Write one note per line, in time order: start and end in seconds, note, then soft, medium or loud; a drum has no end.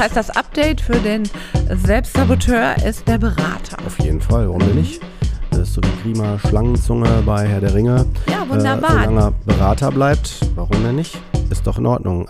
0.02 shaker medium
0.34 closed hi-hat medium
0.63 1.01 E1 medium
0.63 closed hi-hat medium
0.63 shaker medium
0.93 cross-stick loud
0.93 snare loud
0.93 closed hi-hat medium
1.25 closed hi-hat medium
1.25 shaker medium
1.55 2.02 F1 loud
1.55 kick loud
1.55 closed hi-hat medium
1.85 kick loud
1.85 shaker medium
2.15 2.40 F2 loud
2.15 cross-stick loud
2.15 snare loud
2.15 closed hi-hat medium
2.47 shaker medium
2.77 kick loud
2.77 closed hi-hat medium
3.07 3.31 A#1 medium
3.07 kick medium
3.07 shaker medium
3.38 cross-stick medium
3.38 snare loud
3.38 closed hi-hat medium
3.70 shaker medium
4.00 4.47 F1 loud
4.00 kick loud
4.00 closed hi-hat medium
4.30 kick loud
4.30 shaker medium
4.60 4.85 F2 medium
4.60 cross-stick loud
4.60 snare loud
4.60 closed hi-hat medium
4.92 shaker medium
5.22 kick medium
5.22 closed hi-hat medium
5.52 5.91 G1 loud
5.52 kick medium
5.52 shaker medium
5.83 cross-stick loud
5.83 snare loud
5.83 closed hi-hat medium
6.15 shaker medium
6.44 6.92 F1 loud
6.44 kick loud
6.44 closed hi-hat medium
6.75 kick loud
6.75 shaker medium
7.05 7.30 C2 medium
7.05 cross-stick loud
7.05 snare loud
7.05 closed hi-hat medium
7.37 shaker medium
7.67 kick loud
7.67 closed hi-hat medium
7.97 8.21 F1 loud
7.97 kick medium
7.97 shaker medium
8.28 cross-stick loud
8.28 snare loud
8.28 closed hi-hat medium
8.59 shaker medium
8.89 9.37 F1 loud
8.89 kick loud
8.89 closed hi-hat medium
9.19 kick loud
9.19 shaker medium
9.50 9.74 C2 loud
9.50 cross-stick medium
9.50 snare loud
9.50 closed hi-hat medium
9.70 snare soft
9.82 shaker medium
10.11 kick loud
10.11 closed hi-hat medium
10.42 10.81 E1 medium
10.42 kick medium
10.42 closed hi-hat medium
10.42 shaker medium
10.73 cross-stick loud
10.73 snare loud
10.73 closed hi-hat medium
11.04 closed hi-hat medium
11.04 shaker medium
11.34 11.76 F1 loud
11.34 kick loud
11.34 closed hi-hat medium